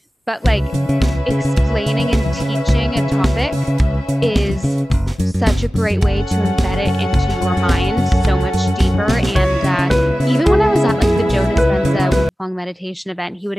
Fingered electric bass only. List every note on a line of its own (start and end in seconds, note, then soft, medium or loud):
0.46 0.64 C#2 medium
0.74 0.84 C#3 medium
0.89 0.97 C#3 medium
1.02 1.20 C#2 medium
1.30 1.40 C#3 medium
1.45 1.53 C#3 medium
1.58 1.76 C#2 medium
1.86 2.04 C#3 medium
2.13 2.32 C#2 medium
2.41 2.60 C#3 medium
2.69 2.87 C#2 medium
2.97 3.07 C#3 medium
3.12 3.20 C#3 medium
3.25 3.43 C#2 medium
3.53 3.62 C#3 medium
3.68 3.76 C#3 medium
3.80 3.98 C#2 loud
4.08 4.27 C#3 medium
4.36 4.54 C#2 medium
4.64 4.82 C#3 loud
4.92 5.10 F#1 loud
5.20 5.29 F#2 medium
5.34 5.43 F#2 medium
5.47 5.65 F#1 medium
5.75 5.85 F#2 medium
5.90 5.99 F#2 medium
6.03 6.21 F#1 loud
6.31 6.49 F#2 medium
6.59 6.77 F#1 medium
6.87 7.05 F#2 medium
7.14 7.33 F#1 loud
7.42 7.52 F#2 medium
7.57 7.65 F#2 medium
7.69 7.88 F#1 loud
7.98 8.07 F#2 medium
8.12 8.21 F#2 medium
8.25 8.43 C#2 medium
8.54 8.72 F#2 medium
8.81 8.99 F#2 medium
9.09 9.27 B1 medium
9.36 9.54 C#2 medium
9.64 9.73 C#3 medium
9.79 9.87 C#3 medium
9.92 10.10 C#2 loud
10.20 10.38 C#3 medium
10.47 10.65 C#2 loud
10.75 10.93 C#3 medium
11.02 11.20 F#2 medium
11.30 11.48 B1 medium
11.58 11.76 C#2 medium
11.85 11.94 C#3 loud
11.99 12.08 C#3 medium
12.12 12.29 C#2 medium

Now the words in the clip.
But like explaining and teaching a topic is such a great way to embed it into your mind so much deeper. And uh, even when I was at like the Joe Dispenza week long meditation event, he would